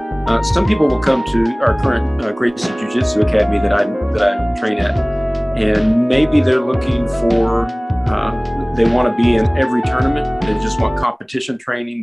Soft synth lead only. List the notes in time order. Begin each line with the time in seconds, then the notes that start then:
Already playing: G5
0.26 A#5
0.66 C6
1.06 A#5
1.46 G#5
1.68 G#5
3.02 D#5
3.42 F5
3.81 D#5
3.94 C5
4.03 C#5
4.20 F5
4.61 F#5
4.71 F5
4.82 D#5
4.90 F5
4.97 E5
5.74 D#5
6.52 C#5
7.13 E5
7.30 F#5
8.07 G#5
8.84 G#5
9.62 A5
9.83 F#5
10.40 A5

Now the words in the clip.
Uh, some people will come to our current uh, Gracie Jiu Jitsu Academy that I that I train at, and maybe they're looking for uh, they want to be in every tournament. They just want competition training.